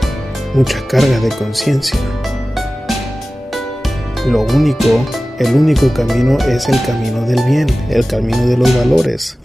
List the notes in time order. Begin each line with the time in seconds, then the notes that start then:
0.01 G1 G2 G3 A3 C4 E4 A4 D5, kick, closed hi-hat
0.34 C4 C5, closed hi-hat
0.64 A3 C4 E4 A4 D5, closed hi-hat
0.97 G1 G3 A3 C4 E4 A4 C5, snare, closed hi-hat
1.30 E4 E5, closed hi-hat
1.60 C4 E4 A4 E5, closed hi-hat
1.92 G1 G2 G3 B3 D4 G4 B4 D5, kick, closed hi-hat
2.24 B3 E5, closed hi-hat
2.57 G3 D4 G4 B4 F#5, closed hi-hat
2.89 G1 G3 D4 G4 B4 G5, snare, closed hi-hat
3.21 D4, closed hi-hat
3.53 D4 G4 B4, closed hi-hat
3.84 G1 G2 G3 D4 E4 G4 C5 D5, kick, closed hi-hat
4.16 D4 C5, closed hi-hat
4.48 G3 D4 E4 C5 D5, closed hi-hat
4.79 G1 G3 D4 E4 C5, snare, closed hi-hat
5.07 D5
5.12 E4 E5, closed hi-hat
5.43 D4 E4 G4 C5 E5, closed hi-hat
5.75 G1 G2 G3 B3 D4 G4 B4 D5, kick, closed hi-hat
6.08 B3 E5, closed hi-hat
6.39 G3 D4 G4 B4 F#5, kick, closed hi-hat
6.65 A5
6.72 G1 G3 D4 G4 B4 G5, snare, closed hi-hat
7.04 D4, closed hi-hat
7.36 D4 G4 B4 A5, closed hi-hat
7.67 G1 G3 A3 C4 E4 C5, kick, closed hi-hat
8.01 closed hi-hat
8.30 A3 C4 E4 C5 A5, closed hi-hat
8.62 G1 G3 A3 C4 E4 C5 F#5, snare, closed hi-hat
8.97 closed hi-hat